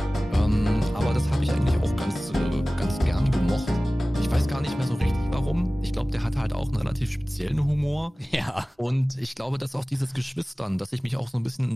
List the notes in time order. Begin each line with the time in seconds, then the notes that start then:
Already playing: G1 G2
0.00 G4 A#4 D5 F5
0.14 F3 A#3 D4 A#4 D5 F5, pandeiro, maracas
0.33 G1 D3, pandeiro, maracas, surdo
0.51 F3 A#3 D4 A#4 D5 F5, pandeiro, maracas
0.66 G4 A#4 D5 F5, pandeiro
0.81 F3 A#3 D4 A#4 D5 F5, pandeiro, maracas
0.99 D2 G2 F3 A#3 D4 G4 A#4 D5 F5, pandeiro, maracas, surdo
1.18 A#4 D5 F5, pandeiro, maracas
1.33 muted cavaquinho stroke, pandeiro, maracas
1.48 F3 A#3 D4 A#4 D5 F5, pandeiro, maracas
1.66 G1 D3, pandeiro, maracas, surdo
1.84 F3 A#3 D4 A#4 D5 F5, pandeiro, maracas
1.99 G4 A#4 D5 F5, pandeiro, maracas
2.15 A#4 D5 F5, pandeiro, maracas
2.33 F1 F2 D#3 G#3 C4 D#4 G#4 C5 F5, pandeiro, maracas, surdo
2.51 muted cavaquinho stroke, pandeiro, maracas
2.66 D#4 G#4 C5 F5, pandeiro, maracas
2.81 D#3 G#3 C4 G#4 C5 F5, pandeiro, maracas
3.00 G#1 C3, pandeiro, maracas, surdo
3.18 G#4 C5 F5, pandeiro, maracas
3.32 D#3 G#3 C4 D#4 G#4 C5 F5, pandeiro, maracas
3.48 G#4 C5 F5, pandeiro, maracas
3.67 A#1 A#2 F3 G#3 D4 G#4 A#4 D5 F5, pandeiro, maracas, surdo
3.84 A#4 D5 F5, pandeiro, maracas
4.00 muted cavaquinho stroke, pandeiro
4.14 F3 G#3 D4 A#4 D5 F5, pandeiro, maracas
4.34 D2 F2, pandeiro, maracas, surdo
4.51 A#4 D5 F5, pandeiro, maracas
4.65 F3 G#3 D4 G#4 A#4 D5 F5, pandeiro, maracas
4.81 A#4 D5 F5, pandeiro, maracas
4.99 G1 G2 F3 G4 A#4 D5 F5, surdo
5.03 A#3 D4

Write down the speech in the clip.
Ähm, aber das habe ich eigentlich auch ganz, äh, ganz gern gemocht. Ich weiß gar nicht mehr so richtig warum. Ich glaube, der hatte halt auch einen relativ speziellen Humor. ja. Und ich glaube, dass auch dieses Geschwistern, dass ich mich auch so ein bisschen in